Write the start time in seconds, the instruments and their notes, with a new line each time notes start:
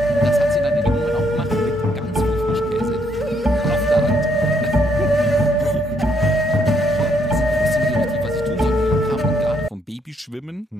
Already playing: shakuhachi D5
0.09 taiko high
0.21 taiko low-mid, taiko mid, taiko high, high woodblock
0.73 taiko high
0.82 shakuhachi A#4 D5, high woodblock
0.86 taiko, taiko low-mid, taiko mid, taiko high
1.18 taiko low-mid, taiko mid
1.38 taiko low-mid, taiko mid, taiko high
1.50 shakuhachi A4, taiko low-mid, taiko mid, taiko high, high woodblock
1.83 taiko low-mid, taiko mid, high woodblock
2.03 taiko high
2.15 shakuhachi A4, taiko, taiko low-mid, taiko mid, taiko high, high woodblock
2.48 taiko low-mid, taiko mid, taiko high
2.67 taiko high
2.79 shakuhachi A#4, taiko high, high woodblock
3.12 shakuhachi A#4
3.21 shakuhachi D5
3.27 shakuhachi A#4
3.32 taiko high
3.45 shakuhachi D5, taiko, taiko high, high woodblock
3.65 taiko low-mid, taiko mid
3.96 taiko low-mid, taiko mid, taiko high
4.09 shakuhachi D#5, taiko low-mid, taiko mid, taiko high, high woodblock
4.42 taiko low-mid, taiko mid
4.62 taiko high
4.73 shakuhachi D5, taiko, taiko low-mid, taiko mid, taiko high, high woodblock
4.94 taiko low-mid, taiko mid
5.06 taiko low-mid, taiko mid, taiko high
5.26 taiko low-mid, taiko mid, taiko high
5.38 taiko low-mid, taiko mid, taiko high, high woodblock
5.91 taiko high
5.99 shakuhachi D#5 G5, high woodblock
6.03 taiko, taiko high
6.22 taiko low-mid, taiko mid
6.54 taiko low-mid, taiko mid, taiko high
6.65 shakuhachi D5, taiko low-mid, taiko mid, taiko high, high woodblock
6.99 taiko low-mid, taiko mid
7.20 taiko high
7.30 shakuhachi D#5, taiko, taiko low-mid, taiko mid, taiko high, high woodblock
7.50 taiko low-mid, taiko mid
7.63 taiko low-mid, taiko mid, taiko high
7.82 taiko low-mid, taiko mid, taiko high
7.94 shakuhachi D5, taiko low-mid, taiko mid, taiko high, high woodblock
8.04 shakuhachi A#4
8.08 shakuhachi D5
8.23 shakuhachi A#4 D5
8.48 taiko high
8.57 shakuhachi A4, taiko, taiko high, high woodblock
8.91 taiko low-mid, taiko mid
9.12 taiko high
9.18 shakuhachi D5 D#5
9.24 taiko low-mid, taiko mid, taiko high, high woodblock
9.54 shakuhachi D#5